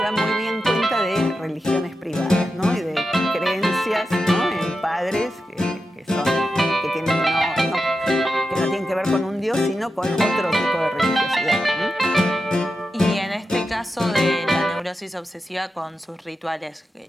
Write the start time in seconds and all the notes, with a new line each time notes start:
Already playing: G4 B4
0.16 E3 C4 E4 G4 A4 C5
0.65 E3 C4 E4 G4 B4 D5
0.82 C5 E5
1.15 E3 C4 E4 G4
1.65 E3 C4 E4 G4
2.13 E3 C4 E4 G4
2.30 F3 A3 C4 F4
2.62 F3 A3 C4 F4
2.97 D5 F5
3.13 F3 A3 C4 F4 C5 E5
3.46 B4 D5
3.63 F3 A3 C4 F4 A4 C5
3.96 F4 A4
4.10 F3 A3 C4 F4 A4 C5
4.27 F3 A3 D4 F4 A4 D5
4.61 F3 A3 F4
5.11 A3 D4 F4
5.58 F3 A3 D4 F4
6.08 F3 A3 D4 F4
6.25 E3 C4 E4 G4 C5
6.55 E3 C4 E4 G4 B4 D5
7.06 E3 C4 E4 G4 C5
7.10 E5
7.24 E5 G5
7.41 F5 A5
7.56 E3 C4 E4 G4 E5 G5
7.75 C5 E5
8.06 E3 C4 E4 G4 C5
8.10 E5
8.25 G4 C5
8.55 E3 C4 E4 G4
9.04 E3 C4 E4 G4
9.53 E3 C4 E4 G4
10.03 E3 C4 E4 G4
10.18 A3 C4 F4 A4 C5
10.52 A3 C4 F4 B4 D5
11.00 A3 C5 E5
11.04 C4 F4
11.16 C5 G5
11.33 F5 A5
11.48 A3 F5
11.52 C4 F4 D5
11.65 A4 D5
12.00 A3 C4 A4 C5
12.04 F4
12.15 F3 A3 D4 A4 D5
12.19 F4
12.51 F3 A3 D4 F4
12.99 F3 A3 D4 F4
13.50 F3 A3 D4 F4
14.00 F3 A3 D4, muted steel-string acoustic guitar stroke
14.15 E3 C4 E4 G4 C5
14.48 E3 C4 E4 B4 D5
14.53 G4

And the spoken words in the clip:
dan muy bien cuenta de religiones privadas ¿no? y de creencias ¿no? en padres que, son, que, tienen, no, no, que no tienen que ver con un Dios, sino con otro tipo de religiosidad. Y en este caso de la neurosis obsesiva con sus rituales,